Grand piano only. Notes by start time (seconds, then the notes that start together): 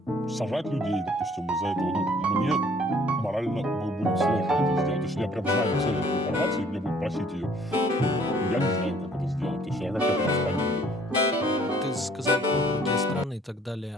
0.07 B2 D#3 A3
0.64 E3 G#3 D#4
0.81 E5
0.93 F#5
1.08 G#5
1.21 F#5
1.49 A#5
1.65 G#5
1.76 D#3 F#3 C#4 A5
1.95 A#5
2.07 B5
2.24 C#6
2.33 G#2 F#3 C4 C6
2.51 C#6
2.63 A5
2.80 G5
2.89 C#3 E3 B3 G#5
3.08 C#6
3.46 C#3 E3 B3
3.64 D#4 G#4 B4 D#5
4.03 F#2 E3 A#3 F#4 A#4 C#5 F#5
4.20 G#4 C#5 E5 G#5
4.49 A4 D5 F#5 A5
4.58 D3 F#3 C4
4.77 F#4 C5 D5 F#5
5.17 G2
5.44 G3 B3 F#4
5.72 D2
6.00 G3 B3 F#4
6.29 B1 B2
6.57 A3 B3 D4
6.86 E2
7.14 G#3 D4 E4
7.43 A1
7.71 A3 B3 C4 G4
8.00 E1
8.27 A3 B3 C4 G4
8.57 F#2
8.85 F#3 A#3 D4 E4
9.12 C#2
9.42 F#3 A#3 D4 E4
9.70 B1
9.97 A3 B3 D4
10.25 F#1 F#2
10.54 A3 B3 D4
10.83 A1
11.10 A3 B3 C4 G4
11.40 G#2 C4
11.67 G#3 A#3 C4 F#4
11.96 G2
12.24 G3 B3 F#4
12.53 D2
12.80 G3 B3 F#4
13.09 F#2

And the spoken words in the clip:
сажать людей, допустим, из-за этого, ну, мне морально будет сложно это сделать. Если я прям знаю цель этой информации, и мне будут просить ее, ну, я не знаю, как это сделать. То есть, а как я потом спать буду? Ты сказал про другие страны и так далее.